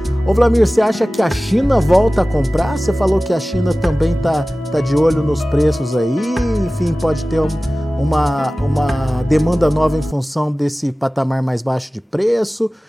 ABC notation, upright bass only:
X:1
M:4/4
L:1/8
Q:"Swing 16ths" 1/4=95
K:C#m
V:1 name="Upright bass" clef=bass
C,,2 z2 G,,, G,,,3 | C,,2 z G,,, G,,, C,, B,,,2 | C,,2 z2 G,,, G,,,3 | C,,2 z G,,, G,,,4 |]